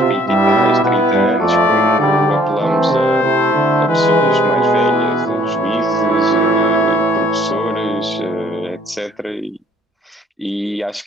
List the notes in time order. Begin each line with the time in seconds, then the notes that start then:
Already playing: C4 E5
0.00 C3 F4
0.27 G2 G3 E4 E5
0.56 B2
0.83 B2 B3 E4 B4
1.12 G2
1.40 F2 A3 F4 D5
1.69 A2
1.99 D3 G3 D5
2.30 F3
2.60 E3 A3 C4 C5
2.92 C3
3.23 C3 A3 E4
3.55 D3
3.88 E3 G#3 G#4 B4
4.22 C3
4.55 B2 G#3 B4
4.92 E3
5.26 A2 E3 E4 C#5